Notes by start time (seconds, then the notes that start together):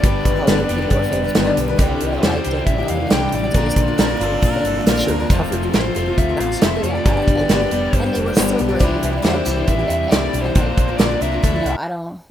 Already playing: D5
0.04 G1 G2 D3 G3 B3 D4 G4 B4, kick, closed hi-hat
0.25 G1, kick, closed hi-hat
0.36 G3 B3 D4 B4
0.47 G1 G2 D3 G3 B3 D4 B4, snare, closed hi-hat
0.58 G3 B3 D4 B4
0.68 F1 G2 D3 G3 B3 D4 G4 B4, closed hi-hat
0.80 G3 B3 D4 B4
0.90 G2, kick, closed hi-hat
1.02 G3 B3 D4 B4
1.13 F1, closed hi-hat
1.24 G3 B3 D4 B4
1.35 G1 G2 D3 G3 B3 D4 B4, snare, closed hi-hat
1.57 B1 G3 B3 D4 B4, closed hi-hat
1.68 G3 B3 D4 B4
1.79 C2 C3 E3 G3 C4 D4 E4 G4, kick, closed hi-hat
2.01 C2, closed hi-hat
2.12 D4 E4 G4
2.22 E2 C3 G3 D4 E4 G4 C5, snare, closed hi-hat
2.34 D4 E4 G4
2.45 C2 C3 E3 G3 C4 D4 E4 G4, closed hi-hat
2.57 D4 E4 G4
2.66 A1 E5, kick, closed hi-hat
2.78 D4 E4 G4
2.88 E2 F5, closed hi-hat
3.00 D4 E4 G4
3.10 C2 C3 G3 D4 E4 G4 G5, snare, closed hi-hat
3.32 A1 G3 D4 E4 G4 D5, closed hi-hat
3.44 D4 E4 G4
3.54 A#1 A#2 D3 F3 A#3 C4 D4 F4 A#4, kick, closed hi-hat
3.76 A#1, kick, closed hi-hat
3.87 F3 C4 D4 A#4
3.98 A#1 A#2 D3 F3 C4 D4 A#4, snare, closed hi-hat
4.10 F3 C4 D4 A#4
4.19 G1 D3 F3 A#3 C4 D4 F4 A#4, closed hi-hat
4.23 A#2 A4
4.43 A#2 A#4, kick, closed hi-hat
4.52 F3 C4 D4 A#4
4.64 G1 A4, closed hi-hat
4.75 F3 C4 D4 A#4
4.86 A#1 A#2 D3 F3 C4 D4 A#4, snare, closed hi-hat
5.08 D2 F3 C4 D4 A#4, closed hi-hat
5.20 F3 C4 D4 A#4
5.30 F1 F2 C3 F3 A3 C4 F4 A4, kick, closed hi-hat
5.52 F1, closed hi-hat
5.62 C4 F4 A4
5.73 A1 F3 C4 F4 A4 C5, snare, closed hi-hat
5.84 C4 F4 A4
5.95 F1 F2 C3 F3 A3 C4 F4 A4, closed hi-hat
6.06 C4 F4 A4
6.18 D2 E5, kick, closed hi-hat
6.29 C4 F4 A4
6.39 A1 F5, closed hi-hat
6.51 C4 F4 A4
6.61 F1 F3 C4 F4 A4 E5, snare, closed hi-hat
6.83 F2 F3 C4 F4 A4 D5, closed hi-hat
6.95 C4 F4 A4
7.05 G1 G2 D3 G3 B3 D4 G4, kick, closed hi-hat
7.27 G1, kick, closed hi-hat
7.40 G3 B3 D4 G4
7.49 G1 G2 D3 G3 B3 D4 G4, snare, closed hi-hat
7.61 G3 B3 D4 G4
7.71 F1 G2 D3 G3 B3 D4 G4, closed hi-hat
7.93 G2 C5, kick, closed hi-hat
8.04 G3 B3 D4 G4
8.15 F1, closed hi-hat
8.26 G3 B3 D4 G4
8.36 G1 G2 D3 G3 B3 D4 G4, snare, closed hi-hat
8.58 B1 G3 B3 D4 G4, closed hi-hat
8.68 G3 B3 D4 G4
8.79 C2 C3 E3 G3 C4 D4 E4 G4, kick, closed hi-hat
8.84 E4
9.03 C2, closed hi-hat
9.12 D4 E4 G4
9.22 E2 C3 G3 D4 E4 G4 C5, snare, closed hi-hat
9.34 D4 E4 G4
9.45 C2 G3 C4 D4 E4 G4, closed hi-hat
9.49 C3 E3
9.56 D4 E4 G4
9.68 A1 E5, kick, closed hi-hat
9.79 D4 E4 G4
9.89 E2, closed hi-hat
10.10 C2 C3 G3 D4 E4 G4 D5, snare, closed hi-hat
10.33 B1 G3 D4 E4 G4, closed hi-hat
10.42 E4 G4 C5
10.46 D4
10.55 A#1 A#2 D3 F3 A#3 C4 D4 F4 A#4, kick, closed hi-hat
10.77 A#1, kick, closed hi-hat
10.88 F3 C4 D4 A#4
10.97 A#1 A#2 D3 F3 C4 D4 A#4 D5, snare, closed hi-hat
11.10 F3 C4 D4 A#4
11.21 C2 A#2 D3 F3 A#3 C4 D4 F4 A#4 E5, closed hi-hat
11.32 F3 C4 D4 A#4
11.43 D2 D3 A3 D4 E4 A4, kick, closed hi-hat
11.54 D4 E4 A4
11.65 C2, closed hi-hat